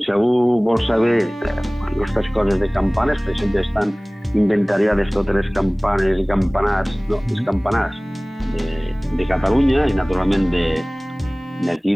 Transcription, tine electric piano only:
0.75 A#2 G3
0.79 D4
2.07 A#2 G3 D4
2.93 A#2 G3
2.97 D4
4.25 A#2 G3 D4
5.55 A#2 G3 D4
6.40 A#2 G3
6.45 C4
7.71 C3 F3
7.75 D4
9.02 C3 F3 D4
9.88 C3 F3
9.92 D4
11.19 C3 F3 D4

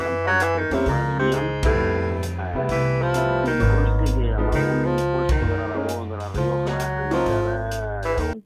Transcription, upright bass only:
Already playing: F#2
0.70 E2
0.86 C#2
1.76 F2
2.53 C3
2.69 C2
3.60 G#1
4.52 C#2
5.42 F#2
6.34 C#2
7.26 G#1
8.17 D#2

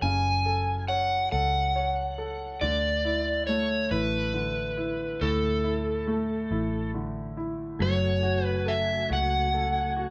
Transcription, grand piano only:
Already playing: A4 C#5
0.03 C#3
0.46 A4
0.89 C#5
1.32 A4
1.76 C#5
2.18 A4
2.62 D3
3.05 E4
3.49 A3
3.91 E4
4.34 D3
4.77 E4
5.21 A2
5.64 E4
6.07 A3
6.51 E4
6.94 D3
7.37 E4
7.80 F#3
8.23 F#4
8.66 A4
9.10 F#4
9.54 A4
9.97 F#4

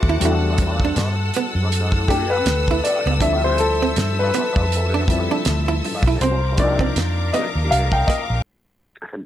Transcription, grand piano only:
Already playing: A3 D4 F#4 C5 D5 E5
0.20 G3 A3 D4 F#4
2.09 G4
2.30 B4
2.84 D5
3.19 F3 G3 C4 E4 E5
3.44 C5
3.59 A4
4.19 B4
5.07 F3 G3 C4 E4
6.22 C5
6.58 F3 A#3 D4 D#4 D5
7.33 D#5
7.71 F5
7.93 G5
8.07 D#5

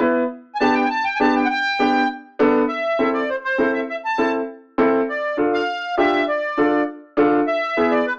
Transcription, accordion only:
0.55 G#5
0.60 A5
0.74 G5
0.86 G#5
0.90 A5
1.05 G5
1.16 G#5
1.20 A5
1.36 G5
1.45 F#5
1.50 G5
2.69 E5
3.14 D5
3.29 C5
3.44 C5
3.74 E5
3.90 E5
4.05 A5
5.10 D5
5.54 F5
5.97 E5
6.28 D5
7.47 E5
7.91 D5
8.06 B4

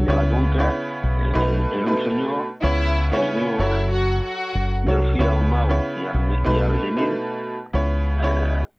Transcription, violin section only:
2.63 E4 E5
3.13 C#4 C#5
3.60 E4 E5
3.92 F#4 F#5
4.24 F#4 F#5

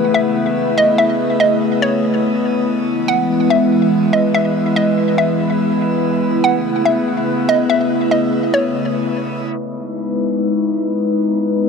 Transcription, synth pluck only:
Already playing: F#5
0.14 E5
0.78 D#5
0.98 E5
1.40 D#5
1.82 C#5
3.08 F#5
3.50 E5
4.13 D#5
4.34 E5
4.76 D#5
5.18 E5
6.44 F#5
6.85 E5
7.49 D#5
7.70 E5
8.11 D#5
8.54 C#5

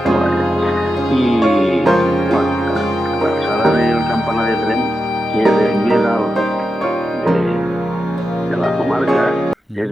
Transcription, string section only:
Already playing: G#3 F4
0.06 F2 C#3 G#4
1.87 G5
3.65 A#2 G3 D#4
5.45 C#4
7.27 A#2 A#3 F4

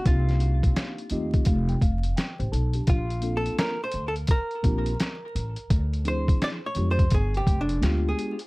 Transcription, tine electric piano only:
0.05 A#3 C4 D4 D#4 G4
1.11 A3 C4 D#4 F4 G4 D#5
1.47 F5
1.69 G5
1.82 F5
2.17 G5
2.39 G4 C5
2.52 D#4 A4 A5
2.75 D4 G4
3.21 A#3 C4 D4 F4 A4
4.63 A#3 C4 D4 F4 G4
6.04 F3 C4 D4 E4 G#4
6.75 G#3 B3 D4 F4 G4
7.81 G#3 B3 D4 F4 G4

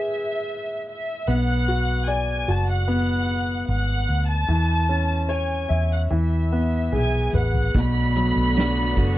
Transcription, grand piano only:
Already playing: G#3 E4 G#4 B4
1.28 B3
1.68 F#4
2.08 D5
2.48 F#4
2.88 B3
4.49 E3
4.89 C#4
5.29 C#5
5.69 E5
6.10 E3
6.52 B3
6.92 G#4
7.34 B4
7.75 B2
8.16 F#3
8.57 D4
8.97 F#4

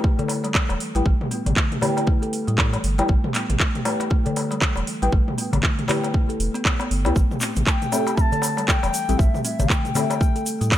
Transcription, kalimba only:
0.04 A3
0.19 A4
0.45 G3
0.70 E3
0.95 G3
1.06 A3
1.31 B3
1.56 A3
1.81 A3
2.07 A3
2.22 A4
2.47 G3
2.73 E3
2.98 G3
3.08 A3
3.34 B3
3.59 A3
3.85 A3
4.10 A3
4.26 A4
4.51 G3
4.77 E3
5.02 G3
5.12 A3
5.38 B3
5.63 A3
5.88 A3
6.14 A3
6.29 A4
6.54 B3
6.80 B3
7.05 B3
7.16 A3
7.41 C4
7.67 A3
7.92 A3
8.17 A3
8.33 A4
8.58 G3
8.83 E3
9.09 G3
9.19 A3
9.44 C4
9.70 A3
9.95 A3
10.21 A3
10.36 A4
10.61 G3

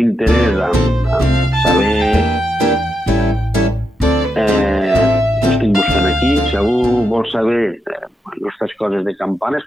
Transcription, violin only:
0.28 D5
0.51 B4
0.59 C5
1.06 E5
1.23 F5
1.53 A5
2.01 G5
4.03 D5
4.24 B4
4.34 C5
4.81 E5
5.74 F5

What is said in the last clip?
interès en, en saber eh, jo estic buscant aquí, si algú vol saber eh, aquestes coses de campanes,